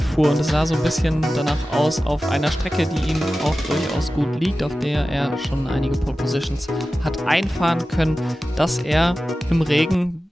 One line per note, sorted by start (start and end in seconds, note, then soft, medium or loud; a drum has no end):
0.11 0.19 B1 loud
0.11 shaker medium
0.24 0.40 B2 loud
0.24 0.63 D#4 medium
0.24 0.63 F#4 medium
0.24 0.63 A#4 medium
0.24 0.63 B4 medium
0.24 0.63 D#5 medium
0.24 open hi-hat medium
0.24 shaker medium
0.36 shaker medium
0.48 0.65 B1 loud
0.48 kick loud
0.48 snare medium
0.48 clap loud
0.48 closed hi-hat medium
0.48 shaker medium
0.61 shaker medium
0.73 0.90 B2 medium
0.73 1.13 D#4 medium
0.73 1.13 F#4 medium
0.73 1.13 A#4 medium
0.73 1.13 B4 medium
0.73 1.13 D#5 medium
0.73 open hi-hat medium
0.73 shaker soft
0.86 clap medium
0.86 shaker medium
0.98 1.06 B1 loud
0.98 kick loud
0.98 closed hi-hat medium
0.98 shaker medium
1.11 1.19 B1 loud
1.11 shaker medium
1.23 1.39 B2 loud
1.23 1.62 D#4 loud
1.23 1.62 F#4 medium
1.23 1.62 A#4 medium
1.23 1.62 B4 medium
1.23 1.62 F#5 loud
1.23 open hi-hat medium
1.23 shaker medium
1.35 shaker medium
1.48 1.64 B1 loud
1.48 kick loud
1.48 snare loud
1.48 clap loud
1.48 closed hi-hat medium
1.48 shaker medium
1.60 shaker medium
1.72 1.89 B2 loud
1.72 1.97 D#4 medium
1.72 1.97 F#4 medium
1.72 1.97 A#4 medium
1.72 1.97 B4 medium
1.72 1.97 D#5 medium
1.72 open hi-hat medium
1.72 shaker medium
1.85 shaker medium
1.97 2.05 F#1 loud
1.97 kick loud
1.97 closed hi-hat medium
1.97 shaker medium
2.09 2.18 F#1 loud
2.09 shaker medium
2.22 2.38 F#2 loud
2.22 2.61 E4 medium
2.22 2.61 F#4 medium
2.22 2.62 A#4 medium
2.22 2.62 C#5 medium
2.22 2.62 E5 medium
2.22 open hi-hat medium
2.22 shaker medium
2.34 shaker medium
2.47 2.63 F#1 loud
2.47 kick loud
2.47 snare loud
2.47 clap loud
2.47 closed hi-hat medium
2.47 shaker medium
2.59 shaker medium
2.71 2.88 F#2 medium
2.71 3.11 E4 medium
2.71 3.11 F#4 medium
2.71 3.11 A#4 medium
2.71 3.11 C#5 medium
2.71 3.11 F#5 medium
2.71 open hi-hat medium
2.71 shaker soft
2.84 shaker medium
2.96 3.04 F#1 loud
2.96 kick loud
2.96 snare medium
2.96 closed hi-hat medium
2.96 shaker medium
3.03 snare medium
3.09 3.17 F#1 loud
3.09 snare medium
3.09 shaker medium
3.15 snare medium
3.21 3.37 F#2 loud
3.21 3.61 E4 medium
3.21 3.61 F#4 medium
3.21 3.61 A#4 medium
3.21 3.61 C#5 medium
3.21 3.61 E5 loud
3.21 snare medium
3.21 open hi-hat medium
3.21 shaker medium
3.28 snare medium
3.34 snare medium
3.34 shaker medium
3.40 snare medium
3.46 3.62 F#1 loud
3.46 kick loud
3.46 snare loud
3.46 closed hi-hat medium
3.46 shaker medium
3.52 snare medium
3.58 snare loud
3.58 shaker medium
3.65 snare medium
3.71 3.87 F#2 loud
3.71 3.96 E4 medium
3.71 3.94 F#4 medium
3.71 3.95 A#4 medium
3.71 3.96 C#5 medium
3.71 3.96 D#5 loud
3.71 snare loud
3.71 open hi-hat medium
3.71 shaker medium
3.77 snare medium
3.83 snare loud
3.83 shaker medium
3.89 snare loud
3.95 4.04 B1 loud
3.95 4.35 B3 medium
3.95 4.35 D#4 medium
3.95 4.35 F#4 medium
3.95 4.35 A#4 loud
3.95 kick loud
4.08 4.16 B1 medium
4.20 4.37 B2 loud
4.45 4.61 B1 loud
4.45 4.85 B3 medium
4.45 4.85 D#4 medium
4.45 4.85 F#4 medium
4.45 4.85 G#4 loud
4.45 finger snap loud
4.45 kick loud
4.70 4.86 B2 medium
4.82 finger snap medium
4.95 5.03 B1 loud
4.95 5.24 B3 medium
4.95 5.24 D#4 medium
4.95 5.24 F#4 medium
4.95 5.25 A#4 medium
4.95 kick loud
5.07 5.15 B1 loud
5.20 5.36 B2 loud
5.32 5.68 B3 medium
5.32 5.68 D#4 medium
5.32 5.69 F#4 medium
5.32 5.69 A#4 medium
5.44 5.61 B1 loud
5.44 finger snap loud
5.44 kick loud
5.69 5.93 B1 loud
5.69 6.09 B3 medium
5.69 6.09 D#4 medium
5.69 6.09 E4 medium
5.69 6.09 G#4 loud
5.94 kick loud
5.94 closed hi-hat medium
5.94 shaker medium
6.06 6.14 B1 medium
6.06 shaker medium
6.19 6.35 B2 medium
6.19 6.58 B3 medium
6.19 6.58 D#4 medium
6.19 6.58 E4 medium
6.19 6.58 G#4 medium
6.19 closed hi-hat medium
6.19 shaker medium
6.31 shaker medium
6.43 6.60 B1 loud
6.43 finger snap loud
6.43 kick loud
6.43 closed hi-hat medium
6.43 shaker medium
6.56 shaker soft
6.68 6.84 B2 medium
6.68 6.98 B3 medium
6.68 6.98 D#4 medium
6.68 6.98 E4 medium
6.68 6.98 G#4 loud
6.68 closed hi-hat soft
6.68 shaker soft
6.81 finger snap medium
6.81 shaker medium
6.93 7.01 B1 loud
6.93 kick loud
6.93 closed hi-hat medium
6.93 shaker medium
7.05 7.14 B1 loud
7.05 7.45 B3 loud
7.05 7.45 D#4 medium
7.05 7.45 E4 medium
7.05 7.45 G#4 loud
7.05 shaker medium
7.18 7.34 B2 loud
7.18 closed hi-hat medium
7.18 shaker medium
7.30 shaker medium
7.43 7.59 B1 loud
7.43 finger snap loud
7.43 kick loud
7.43 closed hi-hat medium
7.43 shaker medium
7.55 7.85 B3 medium
7.55 7.85 D#4 medium
7.55 7.85 E4 medium
7.55 7.85 F#4 loud
7.55 shaker medium
7.68 7.84 B2 loud
7.68 closed hi-hat medium
7.68 shaker medium
7.80 shaker medium
7.92 8.00 B1 loud
7.92 8.32 B3 loud
7.92 8.32 D#4 medium
7.92 8.32 F#4 medium
7.92 8.32 A#4 loud
7.92 kick loud
7.92 closed hi-hat medium
7.92 shaker medium
8.04 8.13 B1 medium
8.04 shaker medium
8.17 8.33 B2 loud
8.17 closed hi-hat medium
8.17 shaker medium
8.29 shaker medium
8.42 8.58 B1 medium
8.42 8.81 B3 medium
8.42 8.81 D#4 medium
8.42 8.81 F#4 medium
8.42 8.82 A#4 loud
8.42 finger snap loud
8.42 kick loud
8.42 closed hi-hat medium
8.42 shaker medium
8.54 shaker soft
8.67 8.83 B2 loud
8.67 closed hi-hat medium
8.67 shaker soft
8.79 finger snap medium
8.79 shaker medium
8.91 8.99 B1 loud
8.91 9.21 B3 medium
8.91 9.21 D#4 medium
8.91 9.21 F#4 medium
8.91 9.21 A#4 loud
8.91 kick loud
8.91 closed hi-hat medium
8.91 shaker medium
9.04 9.12 B1 loud
9.04 shaker medium
9.16 9.32 B2 loud
9.16 closed hi-hat medium
9.16 shaker medium
9.28 9.68 B3 medium
9.28 9.68 D#4 medium
9.28 9.68 F#4 medium
9.28 9.68 A#4 medium
9.28 shaker medium
9.41 9.57 B1 loud
9.41 finger snap loud
9.41 kick loud
9.41 closed hi-hat medium
9.41 shaker medium
9.54 shaker medium
9.66 9.82 B2 loud
9.66 closed hi-hat medium
9.66 shaker medium
9.78 9.91 B3 medium
9.78 9.91 D#4 medium
9.78 9.91 F#4 medium
9.78 9.91 A#4 loud
9.78 shaker medium
9.91 9.95 B1 loud
9.91 kick loud
9.91 closed hi-hat medium
9.91 shaker medium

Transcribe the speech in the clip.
fuhr. Und es sah so ein bisschen danach aus, auf einer Strecke, die ihm auch durchaus gut liegt, auf der er schon einige Pole Positions hat einfahren können, dass er im Regen